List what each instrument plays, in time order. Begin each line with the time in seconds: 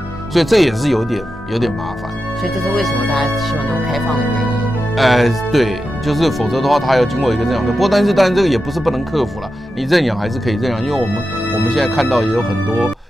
Already playing: double bass section G1, grand piano G1 G2 B3 E4 B4, cello section G2, harp G2 B3 E4 E5 B5, french horn section E3, clarinet B3, viola section E4, cor anglais E4, violin section E5, violin E5
0.01 harp B4, flute E6
0.28 harp E4
0.53 grand piano B3 E4 B4, clarinet B3, harp E5, flute G6
0.80 harp B5
1.06 harp E5
1.33 harp B4
1.59 grand piano A1 A2, double bass section A1, harp A2, cello section A2, clarinet A3, flute A6
1.84 harp A3
2.09 french horn section C#4, cor anglais C#5, viola section C#5, harp C#5, violin C#6, violin section C#6
2.37 harp A4
2.62 grand piano A3 E4 C#5, harp E5
2.90 harp C#6
3.16 harp E5
3.42 harp A4
3.67 grand piano A1 A2, harp E3, french horn section B3, cor anglais B4, viola section B4, violin B5, violin section B5
3.96 harp A3
4.22 harp C#5
4.49 harp A4
4.74 grand piano A3 E4 C#5, clarinet A3, cor anglais A4, viola section A4, harp E5, violin A5, violin section A5, flute A6
4.78 french horn section A3
5.03 harp C#6
5.30 harp E5
5.58 harp A4
5.83 grand piano D2 D3, double bass section D2, harp D3, cello section D3, french horn section F#3, clarinet A3, viola section F#4, cor anglais F#4, violin F#5, violin section F#5, flute A6
6.12 harp D4
6.40 harp A4
6.67 harp D5
6.94 grand piano A3 D4 D5, cello section B3, harp D6
7.21 harp A5
7.49 harp D6
7.76 harp D5
8.03 grand piano D2 D3, harp A3
8.31 harp D4
8.58 cello section A3, harp A4
8.86 harp D5
9.14 grand piano A3 D4 D5, harp D6
9.41 harp A5
9.68 cello section F#3, harp D6
9.95 harp D5
10.21 double bass section G1, grand piano G1 G2, harp G2, cello section G2, clarinet B3, flute A6
10.50 harp A3
10.76 french horn section E4, harp B4, cor anglais E5, viola section E5, violin E6, violin section E6
11.04 harp A4
11.31 double bass section G1, cello section G2, grand piano A3 D4 B4, harp D5
11.59 harp B5
11.86 harp D5
12.13 harp A4
12.36 grand piano G1 G2, double bass section G1, cello section G2, harp D3, french horn section D4, viola section D5, cor anglais D5, violin D6, violin section D6
12.40 violin section D6
12.67 harp A3